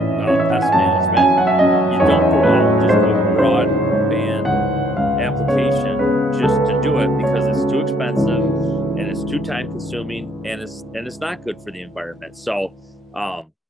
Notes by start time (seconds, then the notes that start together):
Already playing: E3 C#4 D#5
0.27 E3 C#4 C#5
0.39 E5
0.50 F#5
0.62 G#5
0.72 F#2 A5
1.17 F#3 C#4 G#5
1.38 F#5
1.47 E5
1.59 F#3 C#4 D#5
2.00 E2 G#3 C#4 E4 C#5
2.10 E5
2.21 D#5
2.33 C#5
2.43 A2 F#3 C#4 F#4 B4
2.54 C#5
2.65 D#5
2.78 C#5
2.89 G#2 F#3 D#4 G#4 C5
3.03 C#5
3.15 D#5
3.26 C#5
3.38 C#3 E4 G#4 C5
3.91 G#2 C#5
4.45 C#2 F#5
4.97 C#2 F5
5.48 C#3 B3 G#4 C#5
5.99 C#3 B3 G#4 B4
6.43 C#2 A4
6.96 C#3 A3 F#4
7.23 C#5
7.55 C#3 A3 F#4
8.16 C#2 G#2 E3 G#3 C#4 E4 C#5